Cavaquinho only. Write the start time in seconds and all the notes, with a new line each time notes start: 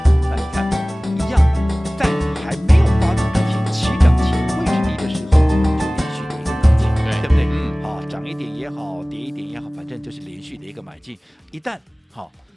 Already playing: G4 B4 D5
0.22 G4 B4 D5
0.37 E4 G4 B4 D5
0.54 G4 B4 D5
0.71 G4 A4 C#5 E5
0.88 A4 C#5 E5
1.05 muted cavaquinho stroke
1.19 A4 C#5 E5
1.37 G4 A4 C#5 E5
1.53 A4 C#5 E5
1.84 A4 C#5 E5
2.02 F#4 A4 C#5 D5
2.19 A4 C#5 D5
2.35 muted cavaquinho stroke
2.69 F#4 A4 C#5 D5
2.86 A4 C#5 D5
3.01 F#4 A4 C#5 D5
3.17 A4 C#5 D5
3.35 F#4 A4 C#5 D5
3.52 A4 C#5 D5
3.68 muted cavaquinho stroke
3.84 A4 C#5 D5
4.19 A4 C#5 D5
4.32 F#4 A4 C#5 D5
4.49 A4 C#5 D5
4.66 G4 C5 D#5 A5
4.84 C5 D#5 A5
4.99 muted cavaquinho stroke
5.31 G4 C5 D#5 A5
5.49 C5 D#5 A5
5.64 G4 C5 D#5 A5
5.80 C5 D#5 A5
5.98 F#4 A4 C5 D5
6.16 A4 C5 D5
6.31 muted cavaquinho stroke
6.46 A4 C5 D5
6.82 A4 C5 D5
6.97 F#4 A4 C5 D5
7.13 A4 C5 D5
7.30 F#4 A4 C#5 D5